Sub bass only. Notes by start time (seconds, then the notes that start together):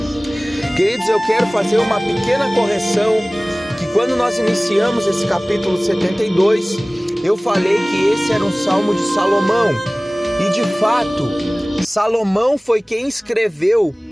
0.63 G1
1.78 G1
2.38 D1
3.32 A#1
4.86 G1
5.24 A#1
5.84 A#1
6.01 D1
6.78 G1
7.94 G1
8.54 D1
9.48 A#1
11.01 G1
11.39 A#1